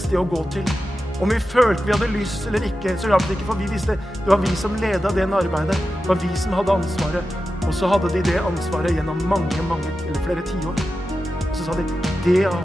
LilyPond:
<<
  \new Staff \with { instrumentName = "Supersaw synth" } { \time 4/4 \key cis \mixolydian \tempo 4 = 95 r1 | r1 | eis'8 ais'8 gis'8 fis'2 r8 | eis'8 ais'8 gis'8 fis'4. ais'4 |
gis'4 fis'8 dis'4. ais'4 | }
  \new Staff \with { instrumentName = "Tine electric piano" } { \time 4/4 \key cis \mixolydian <cis cis' eis' gis'>2~ <cis cis' eis' gis'>8 <cis cis' eis' gis'>4. | <cis cis' eis' b'>2~ <cis cis' eis' b'>8. <cis cis' eis' b'>4~ <cis cis' eis' b'>16 | <fis ais dis' ais' eis''>2~ <fis ais dis' ais' eis''>8 <fis ais dis' ais' eis''>4. | <fis ais dis' dis'' eis''>2~ <fis ais dis' dis'' eis''>8. <fis ais dis' eis' dis''>4~ <fis ais dis' eis' dis''>16 |
<fis cis' fis' ais'>2~ <fis cis' fis' ais'>8 <fis cis' fis' ais'>4. | }
  \new Staff \with { instrumentName = "Analog synth pad" } { \clef bass \time 4/4 \key cis \mixolydian << { eis''1~ | eis''1~ | eis''1~ | eis''1 |
r1 | } \\ { <cis eis gis gis'>1~ | <cis eis gis gis'>1 | <dis fis ais>1~ | <dis fis ais>1 |
<cis fis ais ais'>1 | } >> }
  \new Staff \with { instrumentName = "Detuned saw bass" } { \clef bass \time 4/4 \key cis \mixolydian cis,16 r16 cis,16 cis,16 cis,16 cis,16 cis,16 cis,16 cis,16 r16 cis,16 cis,16 gis,,16 gis,,16 gis,,16 gis,,16 | cis,16 r16 cis,16 cis,16 cis,16 cis,16 cis,16 cis,16 cis,16 r16 gis,,16 cis,16 cis,16 cis,16 cis,16 cis,16 | dis,16 r16 dis,16 dis,16 dis,16 dis,16 dis,16 dis,16 dis,16 r16 dis,16 dis,16 dis,,16 dis,,16 dis,,16 dis,,16 | dis,16 r16 dis,16 dis,16 dis,16 dis,16 dis,16 dis,16 dis,16 r16 ais,,16 dis,16 dis,16 dis,16 dis,16 dis,16 |
fis,,16 r16 fis,,16 fis,,16 fis,,16 fis,,16 fis,,16 fis,,16 fis,,16 r16 fis,,16 fis,,16 fis,16 fis,16 fis,16 fis,16 | }
  \new DrumStaff \with { instrumentName = "Drums" } \drummode { \time 4/4 <hh bd>8 hh16 hh16 <hh bd sn>8 hh16 hh16 <hh bd>8 hh16 hh16 <hh bd sn>8 hh16 hh16 | <hh bd>8 hh16 hh16 <hh bd sn>8 hh16 hh16 <hh bd>8 hh16 hh16 <hh bd sn>8 hh16 hh16 | <hh bd>8 hh16 hh16 <hh bd sn>8 hh16 hh16 <hh bd>8 hh16 hh16 <hh bd sn>8 hh16 hh16 | <hh bd>8 hh16 hh16 <hh bd sn>8 hh16 hh16 <hh bd>8 hh16 hh16 <hh bd sn>8 hh16 hh16 |
<hh bd>8 hh16 hh16 <hh bd sn>8 hh16 hh16 <hh bd>8 hh16 hh16 <hh bd sn>8 hh16 hh16 | }
>>